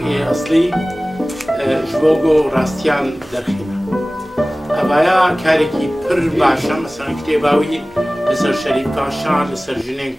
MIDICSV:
0, 0, Header, 1, 2, 480
1, 0, Start_track
1, 0, Key_signature, 1, "major"
1, 0, Tempo, 449775
1, 1754, Time_signature, 4, 2, 24, 8
1, 10471, End_track
2, 0, Start_track
2, 0, Title_t, "Honky-tonk piano"
2, 0, Program_c, 0, 3
2, 0, Note_on_c, 0, 35, 68
2, 0, Note_on_c, 0, 47, 69
2, 258, Note_off_c, 0, 35, 0
2, 258, Note_off_c, 0, 47, 0
2, 264, Note_on_c, 0, 72, 52
2, 300, Note_on_c, 0, 74, 75
2, 317, Note_off_c, 0, 72, 0
2, 323, Note_on_c, 0, 57, 55
2, 323, Note_on_c, 0, 59, 47
2, 329, Note_on_c, 0, 62, 56
2, 655, Note_off_c, 0, 57, 0
2, 655, Note_off_c, 0, 59, 0
2, 658, Note_off_c, 0, 62, 0
2, 773, Note_on_c, 0, 78, 102
2, 800, Note_on_c, 0, 30, 59
2, 801, Note_off_c, 0, 74, 0
2, 1215, Note_off_c, 0, 30, 0
2, 1229, Note_off_c, 0, 78, 0
2, 1271, Note_on_c, 0, 57, 47
2, 1275, Note_on_c, 0, 62, 57
2, 1276, Note_on_c, 0, 59, 44
2, 1583, Note_on_c, 0, 76, 96
2, 1609, Note_off_c, 0, 57, 0
2, 1611, Note_off_c, 0, 59, 0
2, 1611, Note_off_c, 0, 62, 0
2, 1760, Note_on_c, 0, 33, 64
2, 2035, Note_off_c, 0, 76, 0
2, 2069, Note_on_c, 0, 74, 84
2, 2174, Note_off_c, 0, 33, 0
2, 2235, Note_on_c, 0, 57, 47
2, 2241, Note_on_c, 0, 60, 47
2, 2243, Note_on_c, 0, 67, 52
2, 2572, Note_off_c, 0, 57, 0
2, 2575, Note_off_c, 0, 60, 0
2, 2576, Note_off_c, 0, 67, 0
2, 2726, Note_on_c, 0, 54, 58
2, 2728, Note_on_c, 0, 38, 52
2, 3146, Note_off_c, 0, 54, 0
2, 3147, Note_off_c, 0, 38, 0
2, 3209, Note_on_c, 0, 60, 45
2, 3209, Note_on_c, 0, 62, 41
2, 3215, Note_on_c, 0, 66, 49
2, 3488, Note_off_c, 0, 74, 0
2, 3552, Note_off_c, 0, 60, 0
2, 3552, Note_off_c, 0, 62, 0
2, 3555, Note_off_c, 0, 66, 0
2, 3707, Note_on_c, 0, 43, 64
2, 4123, Note_off_c, 0, 43, 0
2, 4129, Note_on_c, 0, 69, 57
2, 4173, Note_on_c, 0, 55, 48
2, 4180, Note_off_c, 0, 69, 0
2, 4180, Note_on_c, 0, 57, 48
2, 4181, Note_on_c, 0, 59, 46
2, 4181, Note_on_c, 0, 66, 52
2, 4186, Note_on_c, 0, 71, 78
2, 4517, Note_off_c, 0, 55, 0
2, 4520, Note_off_c, 0, 57, 0
2, 4521, Note_off_c, 0, 59, 0
2, 4521, Note_off_c, 0, 66, 0
2, 4665, Note_on_c, 0, 38, 60
2, 4675, Note_on_c, 0, 74, 93
2, 4682, Note_off_c, 0, 71, 0
2, 4746, Note_off_c, 0, 74, 0
2, 5012, Note_on_c, 0, 74, 94
2, 5082, Note_off_c, 0, 38, 0
2, 5146, Note_on_c, 0, 55, 49
2, 5150, Note_on_c, 0, 57, 44
2, 5152, Note_on_c, 0, 59, 42
2, 5156, Note_on_c, 0, 66, 56
2, 5482, Note_off_c, 0, 55, 0
2, 5484, Note_off_c, 0, 57, 0
2, 5485, Note_off_c, 0, 59, 0
2, 5487, Note_off_c, 0, 66, 0
2, 5493, Note_off_c, 0, 74, 0
2, 5496, Note_on_c, 0, 72, 90
2, 5643, Note_on_c, 0, 34, 68
2, 5961, Note_on_c, 0, 70, 75
2, 5978, Note_off_c, 0, 72, 0
2, 6054, Note_off_c, 0, 34, 0
2, 6104, Note_off_c, 0, 70, 0
2, 6108, Note_on_c, 0, 56, 50
2, 6115, Note_on_c, 0, 58, 46
2, 6116, Note_on_c, 0, 62, 56
2, 6118, Note_on_c, 0, 60, 47
2, 6131, Note_on_c, 0, 68, 79
2, 6419, Note_off_c, 0, 68, 0
2, 6445, Note_off_c, 0, 56, 0
2, 6448, Note_off_c, 0, 58, 0
2, 6448, Note_off_c, 0, 62, 0
2, 6450, Note_off_c, 0, 60, 0
2, 6451, Note_on_c, 0, 72, 87
2, 6599, Note_on_c, 0, 29, 59
2, 7009, Note_off_c, 0, 29, 0
2, 7071, Note_on_c, 0, 58, 47
2, 7072, Note_on_c, 0, 56, 48
2, 7074, Note_on_c, 0, 60, 44
2, 7077, Note_on_c, 0, 62, 59
2, 7353, Note_off_c, 0, 72, 0
2, 7403, Note_off_c, 0, 58, 0
2, 7404, Note_off_c, 0, 56, 0
2, 7405, Note_off_c, 0, 60, 0
2, 7406, Note_off_c, 0, 62, 0
2, 7546, Note_on_c, 0, 39, 66
2, 7960, Note_off_c, 0, 39, 0
2, 8016, Note_on_c, 0, 62, 51
2, 8017, Note_on_c, 0, 55, 53
2, 8022, Note_on_c, 0, 63, 47
2, 8025, Note_on_c, 0, 65, 57
2, 8032, Note_on_c, 0, 70, 76
2, 8353, Note_off_c, 0, 55, 0
2, 8353, Note_off_c, 0, 62, 0
2, 8356, Note_off_c, 0, 63, 0
2, 8357, Note_off_c, 0, 65, 0
2, 8470, Note_off_c, 0, 70, 0
2, 8496, Note_on_c, 0, 34, 58
2, 8499, Note_on_c, 0, 74, 92
2, 8793, Note_off_c, 0, 74, 0
2, 8822, Note_on_c, 0, 74, 110
2, 8910, Note_off_c, 0, 34, 0
2, 8963, Note_on_c, 0, 55, 50
2, 8964, Note_on_c, 0, 62, 46
2, 8969, Note_on_c, 0, 65, 52
2, 8970, Note_on_c, 0, 63, 45
2, 9262, Note_off_c, 0, 74, 0
2, 9288, Note_on_c, 0, 76, 89
2, 9302, Note_off_c, 0, 55, 0
2, 9303, Note_off_c, 0, 62, 0
2, 9306, Note_off_c, 0, 63, 0
2, 9306, Note_off_c, 0, 65, 0
2, 9444, Note_on_c, 0, 38, 66
2, 9859, Note_off_c, 0, 38, 0
2, 9915, Note_on_c, 0, 54, 51
2, 9915, Note_on_c, 0, 62, 47
2, 9917, Note_on_c, 0, 60, 42
2, 9925, Note_on_c, 0, 64, 55
2, 10256, Note_off_c, 0, 54, 0
2, 10256, Note_off_c, 0, 62, 0
2, 10257, Note_off_c, 0, 60, 0
2, 10261, Note_off_c, 0, 64, 0
2, 10416, Note_on_c, 0, 33, 57
2, 10471, Note_off_c, 0, 33, 0
2, 10471, Note_off_c, 0, 76, 0
2, 10471, End_track
0, 0, End_of_file